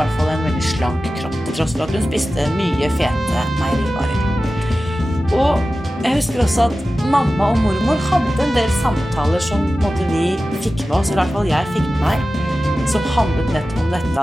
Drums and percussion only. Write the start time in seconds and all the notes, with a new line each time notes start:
0.19 closed hi-hat, high conga, shekere
0.35 closed hi-hat
0.47 kick, closed hi-hat, high conga, low conga, shekere
0.63 closed hi-hat
0.76 kick, closed hi-hat, shekere
0.90 closed hi-hat, low conga
1.04 closed hi-hat, high conga, shekere
1.32 closed hi-hat, shekere
1.47 snare, closed hi-hat, high conga
1.60 closed hi-hat, low conga, shekere
1.75 snare, closed hi-hat
1.88 kick, closed hi-hat, shekere
2.03 high conga
2.17 snare, closed hi-hat, shekere
2.32 closed hi-hat
2.45 closed hi-hat, high conga, shekere
2.73 kick, closed hi-hat, high conga, low conga, shekere
2.88 snare
3.01 kick, closed hi-hat, high conga, shekere
3.15 low conga
3.28 closed hi-hat, high conga, shekere
3.43 closed hi-hat
3.56 closed hi-hat, shekere
3.71 snare, closed hi-hat, high conga
3.85 closed hi-hat, low conga, shekere
3.99 snare, closed hi-hat
4.14 kick, closed hi-hat, shekere
4.27 high conga
4.43 snare, closed hi-hat, shekere
4.70 closed hi-hat, high conga, shekere
4.86 closed hi-hat
4.99 kick, open hi-hat, high conga, low conga, shekere
5.15 closed hi-hat
5.28 kick, closed hi-hat, shekere
5.42 kick, closed hi-hat
5.56 kick, snare, closed hi-hat, high conga, shekere
5.72 snare
5.84 closed hi-hat, shekere
5.98 closed hi-hat, high conga
6.12 open hi-hat, high conga, low conga, shekere
6.28 snare, closed hi-hat
6.41 kick, closed hi-hat, shekere
6.70 snare, closed hi-hat, shekere
6.85 snare, closed hi-hat
6.98 closed hi-hat, high conga, shekere
7.26 kick, closed hi-hat, high conga, low conga, shekere
7.55 kick, closed hi-hat, shekere
7.81 snare, closed hi-hat, high conga, shekere
7.98 closed hi-hat
8.11 closed hi-hat, shekere
8.25 snare, closed hi-hat, high conga
8.39 closed hi-hat, high conga, low conga, shekere
8.54 snare, closed hi-hat
8.67 kick, closed hi-hat, shekere
8.96 snare, closed hi-hat, shekere
9.25 closed hi-hat, high conga, shekere
9.39 closed hi-hat
9.53 kick, closed hi-hat, high conga, low conga, shekere
9.67 closed hi-hat
9.80 kick, closed hi-hat, high conga, shekere
9.95 snare, closed hi-hat, low conga
10.09 closed hi-hat, high conga, shekere
10.37 closed hi-hat, shekere
10.51 snare, closed hi-hat, high conga
10.65 closed hi-hat, low conga, shekere
10.79 snare, closed hi-hat
10.93 kick, closed hi-hat, shekere
11.08 high conga
11.21 snare, closed hi-hat, shekere
11.36 closed hi-hat
11.49 closed hi-hat, high conga, shekere
11.78 kick, closed hi-hat, high conga, low conga, shekere
11.93 snare
12.06 kick, closed hi-hat, shekere
12.34 closed hi-hat, high conga, shekere
12.49 snare, closed hi-hat
12.63 closed hi-hat, shekere
12.76 snare, closed hi-hat, high conga
12.91 closed hi-hat, high conga, low conga, shekere
13.04 snare, closed hi-hat
13.19 kick, closed hi-hat, shekere
13.34 high conga
13.47 snare, closed hi-hat, shekere
13.76 closed hi-hat, high conga, shekere
13.90 closed hi-hat
14.04 kick, open hi-hat, high conga, low conga, shekere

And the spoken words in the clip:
hvert fall en veldig slank kropp, til tross for at hun spiste mye fete meierivarer. Og jeg husker også at mamma og mormor hadde en del samtaler som måte, vi fikk med oss, eller i hvert fall jeg fikk med meg, som handlet nettopp om dette